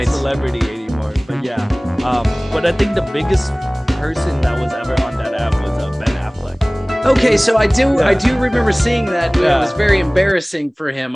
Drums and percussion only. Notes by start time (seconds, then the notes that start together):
0.06 kick, closed hi-hat, shaker
0.20 closed hi-hat, shaker
0.34 closed hi-hat
0.47 closed hi-hat, shaker
0.60 kick, snare, clap, shaker
0.75 closed hi-hat, shaker
0.88 closed hi-hat
1.02 closed hi-hat, shaker
1.16 kick, snare, shaker
1.31 shaker
1.44 snare
1.57 snare, shaker
1.70 kick, snare, shaker
1.85 shaker
1.98 snare, shaker
2.11 snare, shaker
2.25 kick, crash, shaker
2.38 closed hi-hat, shaker
2.52 closed hi-hat
2.65 closed hi-hat, shaker
2.79 kick, snare, clap, shaker
2.93 shaker
3.06 closed hi-hat
3.20 closed hi-hat, shaker
3.33 kick, closed hi-hat, shaker
3.48 shaker
3.60 closed hi-hat, shaker
3.74 closed hi-hat, shaker
3.88 kick, snare, clap, shaker
4.02 closed hi-hat, shaker
4.16 open hi-hat
4.29 closed hi-hat, shaker
4.43 kick, closed hi-hat, shaker
4.56 closed hi-hat, shaker
4.70 closed hi-hat
4.84 closed hi-hat, shaker
4.97 kick, snare, clap, shaker
5.11 closed hi-hat, shaker
5.25 closed hi-hat
5.38 closed hi-hat, shaker
5.51 kick, closed hi-hat, shaker
5.66 closed hi-hat, shaker
5.79 closed hi-hat, shaker
5.93 closed hi-hat, shaker
6.07 kick, snare, clap, shaker
6.21 shaker
6.34 open hi-hat
6.48 closed hi-hat, shaker
6.61 kick, closed hi-hat, shaker
6.75 closed hi-hat, shaker
6.88 closed hi-hat
7.02 closed hi-hat, shaker
7.15 kick, snare, clap, shaker
7.30 shaker
7.43 closed hi-hat
7.57 closed hi-hat, shaker
7.70 kick, closed hi-hat, shaker
7.84 closed hi-hat, shaker
7.97 closed hi-hat, shaker
8.11 closed hi-hat, shaker
8.25 kick, snare, clap, shaker
8.39 closed hi-hat, shaker
8.52 open hi-hat
8.66 closed hi-hat, shaker
8.80 kick, closed hi-hat, shaker
8.92 shaker
9.07 closed hi-hat, shaker
9.20 closed hi-hat, shaker
9.34 kick, snare, clap, shaker
9.48 closed hi-hat, shaker
9.61 closed hi-hat, shaker
9.75 closed hi-hat, shaker
9.89 kick, closed hi-hat, shaker
10.03 closed hi-hat, shaker
10.16 closed hi-hat